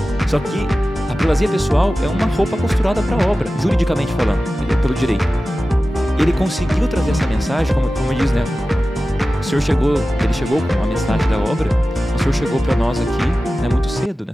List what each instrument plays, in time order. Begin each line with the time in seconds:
Already playing: analog synth pad A#2 D3 G3 D4 G4, analog polysynth D4 G4 A#4 G5, grand piano A#4
0.08 analog synth bass G1, closed hi-hat, cabasa
0.21 analog synth bass G1, kick, clap, closed hi-hat, high tom, cabasa
0.33 analog synth bass G1, closed hi-hat, cabasa
0.45 analog polysynth D4 G4 A#4 G5, grand piano A4, open hi-hat, high tom, cabasa
0.58 analog synth bass G1, closed hi-hat, cabasa
0.69 analog synth bass G1, grand piano G4, kick, clap, closed hi-hat, cabasa
0.84 closed hi-hat, cabasa
0.96 analog synth bass G1, analog polysynth D4 G4 A#4 G5, open hi-hat, cabasa
1.08 analog synth bass G1, closed hi-hat, cabasa
1.21 analog synth bass D2, analog polysynth D4 G4 A#4 G5, kick, clap, closed hi-hat, cabasa
1.33 analog synth bass G1, closed hi-hat, cabasa
1.44 analog polysynth D4 G4 A#4 A#5, grand piano G4, open hi-hat, high tom, cabasa
1.58 analog synth bass G1, closed hi-hat, cabasa
1.69 analog synth bass A1, analog synth pad C3 F3 A3 F4 A4, grand piano F4, kick, closed hi-hat, cabasa
1.83 closed hi-hat, cabasa
1.96 analog synth bass A1, analog polysynth C4 F4 A4 F5, open hi-hat, cabasa
2.08 analog synth bass A1, closed hi-hat, cabasa
2.19 analog synth bass A1, grand piano F4, kick, clap, closed hi-hat, high tom, cabasa
2.33 analog synth bass A1, closed hi-hat, cabasa
2.46 analog polysynth C4 F4 A4 F5, open hi-hat, cabasa
2.58 analog synth bass F2, closed hi-hat, cabasa
2.70 analog synth bass A1, grand piano A4, kick, clap, closed hi-hat, cabasa
2.83 closed hi-hat, cabasa
2.96 analog synth bass A1, analog polysynth C4 F4 A4 F5, open hi-hat, cabasa
3.09 analog synth bass A1, closed hi-hat, high tom, cabasa
3.21 analog synth bass A1, analog polysynth C4 F4 A4 F5, kick, clap, closed hi-hat, cabasa
3.33 analog synth bass A1, closed hi-hat, cabasa
3.46 analog polysynth C4 F4 A4 A5, open hi-hat, high tom, cabasa
3.58 analog synth bass A1, closed hi-hat, cabasa
3.69 analog synth bass A#1, analog synth pad D3 A#3 D5, grand piano C5, kick, closed hi-hat, cabasa
3.83 closed hi-hat, cabasa
3.96 analog synth bass A#1, analog polysynth A#3 D4 F4 D5, open hi-hat, cabasa
4.08 analog synth bass A#1, closed hi-hat, cabasa
4.19 analog synth bass A#1, grand piano A#4, kick, clap, closed hi-hat, high tom, cabasa
4.33 analog synth bass A#1, closed hi-hat, cabasa
4.46 analog polysynth A#3 D4 F4 D5, open hi-hat, high tom, cabasa
4.58 analog synth bass A#1, closed hi-hat, cabasa
4.69 analog synth bass A#1, grand piano A#4, kick, clap, closed hi-hat, cabasa
4.83 closed hi-hat, cabasa
4.96 analog synth bass A#1, analog polysynth A#3 D4 F4 D5, open hi-hat, cabasa
5.08 analog synth bass A#1, closed hi-hat, cabasa
5.20 analog synth bass F2, analog polysynth A#3 D4 F4 D5, grand piano A4, kick, clap, closed hi-hat, cabasa
5.33 analog synth bass A#1, closed hi-hat, cabasa
5.46 analog polysynth A#3 D4 F4 G5, open hi-hat, high tom, cabasa
5.58 analog synth bass A#1, closed hi-hat, cabasa
5.69 analog synth bass C2, analog synth pad C3 D#3 G3 D#4 G4, grand piano G4, kick, closed hi-hat, cabasa
5.83 closed hi-hat, cabasa
5.94 analog synth bass C2, analog polysynth C4 D#4 G4 D#5, grand piano G4, open hi-hat, cabasa
6.08 analog synth bass C2, closed hi-hat, cabasa
6.21 analog synth bass C2, kick, clap, closed hi-hat, high tom, cabasa
6.33 analog synth bass C2, closed hi-hat, cabasa
6.46 analog polysynth C4 D#4 G4 D#5, open hi-hat, cabasa
6.58 analog synth bass G1, closed hi-hat, cabasa
6.69 analog synth bass C2, grand piano D#4, kick, clap, closed hi-hat, cabasa
6.83 closed hi-hat, cabasa
6.96 analog synth bass C2, analog polysynth C4 D#4 G4 D#5, open hi-hat, cabasa
7.08 analog synth bass C2, closed hi-hat, high tom, cabasa
7.21 analog synth bass C2, analog polysynth C4 D#4 G4 D#5, kick, clap, closed hi-hat, cabasa
7.33 analog synth bass C2, closed hi-hat, cabasa
7.46 analog polysynth C4 D#4 G4 G5, open hi-hat, high tom, cabasa
7.58 analog synth bass C2, closed hi-hat, cabasa
7.69 analog synth bass G1, analog synth pad A#2 D3 D4, grand piano C5, kick, closed hi-hat, cabasa
7.83 closed hi-hat, cabasa
7.96 analog synth bass G1, analog polysynth D4 G4 A#4 G5, open hi-hat, cabasa
8.08 analog synth bass G1, closed hi-hat, cabasa
8.19 analog synth bass G1, grand piano A#4, kick, clap, closed hi-hat, high tom, cabasa
8.33 analog synth bass G1, closed hi-hat, cabasa
8.46 analog polysynth D4 G4 A#4 G5, open hi-hat, high tom, cabasa
8.58 analog synth bass G1, closed hi-hat, cabasa
8.69 analog synth bass G1, grand piano A#4, kick, clap, closed hi-hat, cabasa
8.83 closed hi-hat, cabasa
8.96 analog synth bass G1, analog polysynth D4 G4 A#4 G5, open hi-hat, cabasa
9.08 analog synth bass G1, closed hi-hat, cabasa
9.19 analog synth bass D2, analog polysynth D4 G4 A#4 G5, grand piano A4, kick, clap, closed hi-hat, cabasa
9.33 analog synth bass G1, closed hi-hat, cabasa
9.46 analog polysynth D4 G4 A#4 A#5, open hi-hat, high tom, cabasa
9.58 analog synth bass G1, closed hi-hat, cabasa
9.69 analog synth bass A1, analog synth pad C3 F3 A3 F4 A4, grand piano A4, kick, closed hi-hat, cabasa
9.84 closed hi-hat, cabasa
9.95 analog synth bass A1, analog polysynth C4 F4 A4 F5, grand piano C5, open hi-hat, cabasa
10.08 analog synth bass A1, closed hi-hat, cabasa
10.21 analog synth bass A1, kick, clap, closed hi-hat, high tom, cabasa
10.33 analog synth bass A1, closed hi-hat, cabasa
10.46 analog polysynth C4 F4 A4 F5, open hi-hat, cabasa
10.58 analog synth bass F2, closed hi-hat, cabasa
10.69 analog synth bass A1, grand piano C5, kick, clap, closed hi-hat, cabasa
10.83 closed hi-hat, cabasa
10.94 analog synth bass A1, analog polysynth C4 F4 A4 F5, grand piano A#4, open hi-hat, cabasa
11.08 analog synth bass A1, closed hi-hat, high tom, cabasa
11.19 analog synth bass A1, analog polysynth C4 F4 A4 F5, grand piano A4, kick, clap, closed hi-hat, cabasa
11.33 analog synth bass A1, closed hi-hat, cabasa
11.46 analog polysynth C4 F4 A4 A5, open hi-hat, high tom, cabasa
11.58 analog synth bass A1, closed hi-hat, cabasa
11.69 analog synth bass A#1, analog synth pad D3 A#3 A#4, grand piano C5, kick, closed hi-hat, cabasa
11.83 closed hi-hat, cabasa
11.96 analog synth bass A#1, analog polysynth A#3 D4 F4 D5, open hi-hat, cabasa
12.08 analog synth bass A#1, closed hi-hat, cabasa
12.21 analog synth bass A#1, kick, clap, closed hi-hat, high tom, cabasa
12.33 analog synth bass A#1, closed hi-hat, cabasa
12.44 analog polysynth A#3 D4 F4 D5, grand piano A#4, open hi-hat, high tom, cabasa
12.58 analog synth bass A#1, closed hi-hat, cabasa
12.69 analog synth bass A#1, grand piano F4, kick, clap, closed hi-hat, cabasa
12.83 closed hi-hat, cabasa
12.96 analog synth bass A#1, analog polysynth A#3 D4 F4 D5, open hi-hat, cabasa
13.07 analog synth bass A#1, grand piano G4, closed hi-hat, cabasa
13.21 analog synth bass F2, analog polysynth A#3 D4 F4 D5, kick, clap, closed hi-hat, cabasa
13.33 analog synth bass A#1, closed hi-hat, cabasa
13.44 analog polysynth A#3 D4 F4 G5, grand piano F4, open hi-hat, high tom, cabasa
13.58 analog synth bass A#1, closed hi-hat, cabasa
13.69 analog synth bass C2, analog synth pad C3 D#3 G3 D#4 G4, grand piano G4, kick, closed hi-hat, cabasa
13.83 closed hi-hat, cabasa
13.96 analog synth bass C2, analog polysynth C4 D#4 G4 D#5, open hi-hat, cabasa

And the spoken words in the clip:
Só que a prelazia pessoal é uma roupa costurada para a obra, juridicamente falando, entendeu? pelo direito ele conseguiu trazer essa mensagem, como, como diz, né? O senhor chegou, ele chegou com a mensagem da obra. O senhor chegou para nós aqui, né, muito cedo, né?